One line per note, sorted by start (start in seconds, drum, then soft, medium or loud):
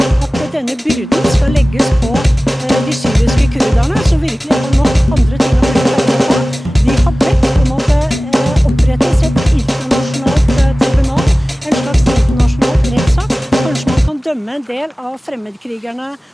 0.00 snare loud
0.11 kick medium
0.21 closed hi-hat medium
0.34 snare soft
0.34 low conga medium
0.68 closed hi-hat medium
0.79 closed hi-hat soft
0.89 closed hi-hat medium
0.89 high conga loud
1.12 snare loud
1.12 closed hi-hat medium
1.24 snare loud
1.24 closed hi-hat medium
1.24 low conga medium
1.34 kick loud
1.34 closed hi-hat medium
1.48 high conga medium
1.56 kick medium
1.56 closed hi-hat medium
1.79 snare loud
1.79 closed hi-hat medium
1.91 kick medium
2.02 closed hi-hat medium
2.02 high conga medium
2.14 snare soft
2.14 low conga medium
2.24 kick loud
2.24 closed hi-hat medium
2.37 closed hi-hat soft
2.47 snare soft
2.47 closed hi-hat medium
2.60 closed hi-hat soft
2.69 snare loud
2.69 closed hi-hat medium
2.69 high conga medium
2.92 closed hi-hat medium
3.04 snare soft
3.04 low conga medium
3.15 kick medium
3.15 closed hi-hat medium
3.27 snare soft
3.27 high conga medium
3.37 kick medium
3.37 closed hi-hat medium
3.60 snare loud
3.60 closed hi-hat medium
3.72 kick loud
3.83 closed hi-hat medium
3.95 snare soft
3.95 low conga medium
4.05 kick loud
4.05 closed hi-hat medium
4.28 closed hi-hat medium
4.40 closed hi-hat soft
4.50 snare loud
4.50 closed hi-hat medium
4.50 high conga medium
4.63 closed hi-hat soft
4.73 kick medium
4.73 closed hi-hat medium
4.85 snare medium
4.85 closed hi-hat medium
4.85 low conga medium
4.95 kick loud
4.95 closed hi-hat medium
5.08 high conga medium
5.16 kick medium
5.16 closed hi-hat medium
5.40 snare loud
5.40 closed hi-hat medium
5.52 kick loud
5.62 snare medium
5.62 closed hi-hat medium
5.62 high conga medium
5.75 snare loud
5.75 closed hi-hat medium
5.75 low conga medium
5.85 snare loud
5.85 closed hi-hat medium
5.98 snare loud
5.98 closed hi-hat medium
6.07 snare loud
6.07 closed hi-hat medium
6.20 snare loud
6.20 closed hi-hat medium
6.30 snare loud
6.30 closed hi-hat medium
6.30 high conga medium
6.53 closed hi-hat medium
6.65 low conga medium
6.75 kick loud
6.75 closed hi-hat medium
6.88 snare soft
6.88 high conga medium
6.97 kick medium
6.97 closed hi-hat medium
7.21 snare loud
7.21 closed hi-hat medium
7.33 kick medium
7.43 snare medium
7.43 closed hi-hat medium
7.56 kick medium
7.56 low conga medium
7.65 closed hi-hat medium
7.78 snare soft
7.88 kick loud
7.88 closed hi-hat medium
8.01 closed hi-hat soft
8.11 closed hi-hat medium
8.11 high conga medium
8.33 snare loud
8.33 closed hi-hat medium
8.46 closed hi-hat soft
8.46 low conga medium
8.56 kick loud
8.56 closed hi-hat medium
8.69 high conga medium
8.79 kick loud
8.79 closed hi-hat medium
9.01 snare loud
9.01 closed hi-hat medium
9.13 kick loud
9.23 closed hi-hat medium
9.23 high conga medium
9.36 snare soft
9.36 low conga medium
9.46 kick loud
9.46 closed hi-hat medium
9.59 closed hi-hat soft
9.68 snare soft
9.68 closed hi-hat medium
9.81 closed hi-hat soft
9.91 snare loud
9.91 closed hi-hat medium
9.91 high conga medium
10.14 closed hi-hat medium
10.26 snare soft
10.26 low conga medium
10.37 kick loud
10.37 closed hi-hat medium
10.48 snare soft
10.48 high conga loud
10.58 kick medium
10.58 closed hi-hat medium
10.81 snare loud
10.81 closed hi-hat medium
10.94 kick medium
11.04 closed hi-hat medium
11.17 snare soft
11.17 low conga medium
11.27 kick loud
11.27 closed hi-hat medium
11.49 closed hi-hat medium
11.61 closed hi-hat soft
11.72 snare medium
11.72 closed hi-hat medium
11.72 high conga loud
11.84 closed hi-hat soft
11.94 kick loud
11.94 closed hi-hat medium
12.06 snare loud
12.06 closed hi-hat medium
12.06 low conga medium
12.16 kick loud
12.16 closed hi-hat medium
12.29 high conga medium
12.40 kick loud
12.40 closed hi-hat medium
12.62 snare loud
12.62 closed hi-hat medium
12.75 kick medium
12.84 closed hi-hat medium
12.84 high conga medium
12.97 snare soft
12.97 low conga medium
13.07 kick medium
13.07 closed hi-hat medium
13.20 closed hi-hat soft
13.30 snare soft
13.30 closed hi-hat medium
13.42 closed hi-hat soft
13.52 snare loud
13.52 closed hi-hat medium
13.52 high conga medium
13.75 closed hi-hat medium
13.87 snare soft
13.87 low conga medium
13.97 kick loud
13.97 closed hi-hat medium